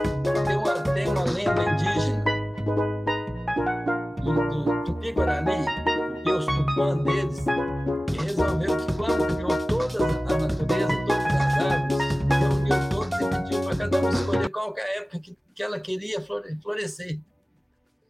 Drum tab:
HH |x-xxx-xxx-xx----|----------------|----------------|----------------|
SD |---r--r----ro---|----------------|----------------|----------------|
T2 |--------------o-|----------------|----------------|----------------|
FT |---------------o|----------------|----------------|----------------|
BD |o---o---o---o---|----------------|----------------|----------------|

HH |----------------|x-xxx-xxx-xxx-xx|x-xxx-xxx-xxx-xx|x-xxx-xxx-xxx-xx|
SD |----------------|-r--------r---r-|-r--------r---r-|-r--------r---r-|
T2 |----------------|----------------|----------------|----------------|
FT |----------------|----------------|----------------|----------------|
BD |----------------|o---o---o---o---|o---o---o---o---|o---o---o---o---|

HH |x-xxx-xxx-xx----|
SD |-r--------r-o---|
T2 |--------------o-|
FT |---------------o|
BD |o---o---o---o---|